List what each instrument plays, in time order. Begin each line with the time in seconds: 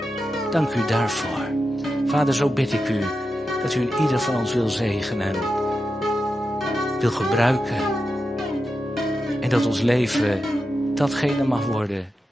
Already playing: harmonium C#2 G#2
0.02 sitar C#5
0.18 sitar A#4
0.33 sitar G#4
0.63 sitar C#5
0.77 sitar F#4
0.92 sitar G#4
1.08 sitar F#4
1.19 sitar D#4 F#4
1.37 sitar C#4
1.84 sitar C#4
2.12 sitar C#5
2.71 sitar D#4 C#5
3.01 sitar F#4 C#5
3.32 sitar C#5
3.47 sitar F#4
3.62 sitar C#5
3.91 sitar G#4 C#5
4.21 harmonium C#2 G#2, sitar F#4
4.81 sitar C#5
5.11 sitar C#5
5.34 sitar A#4
5.42 sitar G#4
5.72 sitar C#5
6.02 sitar G#4
6.61 sitar F#4
6.66 sitar D#4
6.74 sitar F#4
7.20 sitar G#4
7.49 sitar C#5
7.79 sitar F#4
8.07 sitar C#5
8.38 sitar C#4
8.67 sitar C#5
8.97 sitar D#4
9.26 sitar C#5
9.32 sitar C#4
9.55 sitar C#4
9.85 sitar C#5
10.14 sitar D#4
10.43 sitar C#4
11.29 sitar C#4
11.57 sitar C#5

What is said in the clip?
Dank u daarvoor. Vader, zo bid ik u dat u in ieder van ons wil zegenen en wil gebruiken. En dat ons leven datgene mag worden